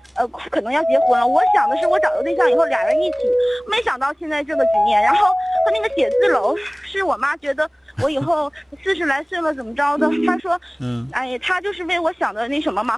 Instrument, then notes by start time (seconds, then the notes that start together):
vibraphone
0.79 E5
1.02 F#5
1.13 F#5
1.47 G#5
1.69 E5
1.82 D#5
2.15 C#5
2.37 B4
2.50 E5
2.85 D#5
3.06 C#5
3.19 B4
4.53 E5
4.74 G#5
5.22 F#5
5.55 E5
5.90 C#5
6.12 B4
6.24 G#4
9.97 B3 D#4 E4 G#4